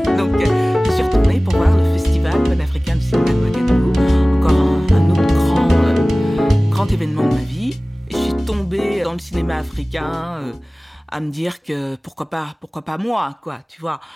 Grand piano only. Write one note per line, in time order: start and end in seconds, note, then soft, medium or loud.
0.07 0.69 A3 medium
0.07 0.69 C#4 medium
0.07 0.13 F#4 medium
0.34 0.47 G#4 medium
0.50 0.72 F#4 medium
0.75 0.86 A4 medium
0.89 1.15 F#4 medium
1.13 1.25 A3 medium
1.13 1.26 C#4 medium
1.13 1.25 E4 medium
1.13 1.25 G#4 medium
1.53 2.30 C#4 medium
1.53 2.30 E4 medium
1.53 2.30 A4 medium
2.33 2.45 B3 medium
2.33 2.45 C#4 medium
2.33 2.46 F4 medium
2.33 2.46 G#4 medium
3.13 3.64 F3 medium
3.13 3.51 A3 medium
3.13 3.26 B3 medium
3.13 3.26 C#4 medium
3.13 3.26 F4 medium
3.13 3.26 G#4 medium
3.54 3.68 B3 medium
3.69 4.32 D3 medium
3.69 3.96 F#3 medium
3.69 3.75 B3 medium
3.97 4.46 F#3 medium
3.97 4.46 A3 medium
3.97 4.48 C#4 medium
4.49 4.87 F#3 medium
4.49 4.73 A3 medium
4.49 4.73 C#4 medium
4.49 4.73 D4 medium
4.49 4.73 F#4 medium
4.91 5.54 C#3 medium
4.91 5.17 E3 medium
4.91 4.97 A3 medium
5.18 5.67 E3 medium
5.18 5.67 A3 medium
5.18 5.58 C#4 medium
5.57 5.62 B3 medium
5.70 5.94 A3 medium
5.70 5.98 B3 medium
5.70 5.94 C#4 medium
5.70 5.94 E4 medium
5.70 5.94 G#4 medium
5.96 6.88 C#3 medium
5.96 6.88 E3 medium
5.96 6.36 A3 medium
6.38 6.50 A3 medium
6.38 6.49 C#4 medium
6.38 6.50 E4 medium
6.38 6.50 G#4 medium
7.19 7.30 B2 medium
7.19 7.30 A3 soft
7.19 7.30 C#4 medium
7.19 7.31 D4 medium
7.19 7.31 F#4 medium
8.13 8.36 G#3 medium
8.13 8.36 B3 medium
8.13 8.37 C#4 medium
8.13 8.37 F4 medium
8.78 8.91 A3 medium
8.78 8.91 C4 medium
8.78 8.90 E4 medium
8.78 8.91 F#4 medium
9.34 9.57 B3 medium
9.34 9.57 C#4 soft
9.34 9.58 F4 soft
9.34 9.57 G#4 medium
10.00 10.12 C#4 medium
10.00 10.12 D4 soft
10.00 10.12 F#4 medium
10.00 10.12 A4 medium
10.40 10.52 B3 medium
10.40 10.52 C#4 soft
10.40 10.53 F4 medium
10.40 10.53 G#4 medium
11.21 11.33 C4 medium
11.21 11.33 E4 medium
11.21 11.33 F#4 medium
11.21 11.34 A4 medium
11.62 11.74 B3 medium
11.62 11.74 C#4 medium
11.62 11.74 F4 medium
11.62 11.74 B4 medium